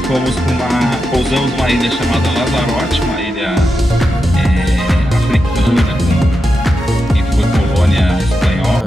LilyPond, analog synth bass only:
\new Staff \with { instrumentName = "Analog synth bass" } { \clef bass \time 4/4 \key f \minor \tempo 4 = 136 r8 f,,16 f,8 r16 c,8 r8 f,,8 r8 f,,8 | r8 f,,16 f,8 r16 c,8 r8 f,,8 r4 | r8 bes,,16 bes,8 r16 f,8 r8 bes,,8 r8 bes,8 | r8 bes,,16 bes,8 r16 f,8 r8 bes,,8 r8 bes,8 |
r8 bes,,16 bes,8 r16 f,8 r8 bes,,8 r8 bes,8 | }